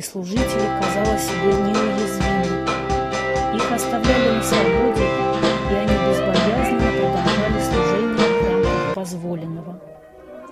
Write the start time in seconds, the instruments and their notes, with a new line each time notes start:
0.36 fingered electric bass C2, twelve-string acoustic guitar C3 G3 C4 E4 G4, kick, closed hi-hat
0.59 twelve-string acoustic guitar C4 E4 G4, closed hi-hat
0.81 twelve-string acoustic guitar G3 C4 E4 G4, cross-stick, closed hi-hat
1.05 twelve-string acoustic guitar C4 E4 G4, kick, closed hi-hat
1.27 twelve-string acoustic guitar C3 G3 C4 E4 G4, closed hi-hat
1.50 twelve-string acoustic guitar C4 E4 G4, kick, closed hi-hat
1.73 twelve-string acoustic guitar G3 C4 E4 G4, cross-stick, closed hi-hat
1.97 twelve-string acoustic guitar C4 E4 G4, closed hi-hat
2.20 fingered electric bass C2, twelve-string acoustic guitar C3 G3 C4 E4 G4, kick, closed hi-hat
2.43 twelve-string acoustic guitar C4 E4 G4, closed hi-hat
2.66 twelve-string acoustic guitar G3 C4 E4 G4, cross-stick, closed hi-hat
2.89 twelve-string acoustic guitar C4 E4 G4, kick, closed hi-hat
3.11 twelve-string acoustic guitar C3 G3 C4 E4 G4, closed hi-hat
3.34 twelve-string acoustic guitar C4 E4 G4, kick, closed hi-hat
3.57 twelve-string acoustic guitar G3 C4 E4 G4, cross-stick, closed hi-hat
3.79 twelve-string acoustic guitar C4 E4 G4, closed hi-hat
4.03 fingered electric bass C2, twelve-string acoustic guitar C3 G3 C4 E4 G4, kick, crash
4.26 twelve-string acoustic guitar C4 E4 G4
4.49 twelve-string acoustic guitar G3 C4 E4 G4, snare, open hi-hat
4.55 clean electric guitar A#4
4.72 twelve-string acoustic guitar C4 E4 G4, kick
4.89 clean electric guitar A4
4.96 twelve-string acoustic guitar C3 G3 C4 E4 G4, fingered electric bass C3, kick, open hi-hat
5.00 clean electric guitar C5
5.18 fingered electric bass C2, twelve-string acoustic guitar C4 E4 G4
5.31 snare
5.41 twelve-string acoustic guitar G3 C4 E4 G4, snare, open hi-hat
5.45 clean electric guitar C5
5.65 twelve-string acoustic guitar C4 E4 G4, kick
5.87 fingered electric bass C2, twelve-string acoustic guitar C3 G3 C4 E4 G4, clean electric guitar D5, kick, open hi-hat
6.10 twelve-string acoustic guitar C4 E4 G4, clean electric guitar E5
6.33 twelve-string acoustic guitar G3 C4 E4 G4, snare, open hi-hat
6.56 twelve-string acoustic guitar C4 E4 G4, clean electric guitar G4, kick
6.79 fingered electric bass C3, twelve-string acoustic guitar C3 G3 C4 E4 G4, kick, open hi-hat
7.02 fingered electric bass C2, twelve-string acoustic guitar C4 E4 G4
7.15 snare
7.25 twelve-string acoustic guitar G3 C4 E4, snare, open hi-hat
7.29 twelve-string acoustic guitar G4
7.48 twelve-string acoustic guitar E4 G4, kick
7.54 twelve-string acoustic guitar C4
7.70 fingered electric bass A#1, twelve-string acoustic guitar A#2 D3 F3 A#3 D4 A#4, kick, open hi-hat
7.94 twelve-string acoustic guitar F3 A#3 D4 A#4
8.17 twelve-string acoustic guitar F3 A#3 D4 A#4, clean electric guitar A#4, snare, open hi-hat
8.40 twelve-string acoustic guitar A#3 D4 A#4, kick
8.45 twelve-string acoustic guitar F3
8.63 fingered electric bass A#2, twelve-string acoustic guitar A#2 D3 F3 A#3 D4 A#4, clean electric guitar C5, kick, open hi-hat
8.86 fingered electric bass A#1, twelve-string acoustic guitar A#3 D4 A#4
8.90 twelve-string acoustic guitar F3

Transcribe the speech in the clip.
служители, казалось, были неуязвимы. Их оставляли на свободе, и они безбоязненно продолжали служение в рамках позволенного.